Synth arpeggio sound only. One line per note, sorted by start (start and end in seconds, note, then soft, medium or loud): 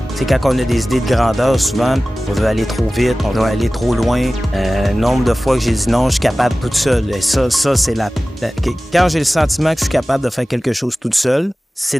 0.09 0.14 A3 loud
0.20 0.25 B3 medium
0.30 0.35 G#3 medium
0.61 0.64 A3 medium
0.72 0.76 D#4 medium
0.92 0.99 A3 medium
1.03 1.07 G#3 loud
1.23 1.30 G#4 medium
1.34 1.38 D#4 medium
1.44 1.47 A3 medium
1.75 1.80 A3 loud
1.85 1.90 B3 medium
1.96 2.00 G#3 medium
2.27 2.30 A3 medium
2.37 2.42 D#4 medium
2.58 2.65 A3 medium
2.68 2.73 G#3 loud
2.89 2.96 G#4 medium
2.99 3.04 F#3 loud
3.09 3.12 G#3 medium
3.20 3.27 G#3 medium
3.30 3.35 G#3 medium
3.40 3.43 G#3 medium
3.61 3.66 G#3 medium
3.92 3.97 G#3 medium
4.03 4.07 D#4 medium
4.23 4.30 A3 medium
4.34 4.38 G#3 loud
4.54 4.62 G#4 medium
4.65 4.69 D#4 medium
4.75 4.78 A3 medium
5.06 5.11 A3 loud
5.16 5.21 B3 medium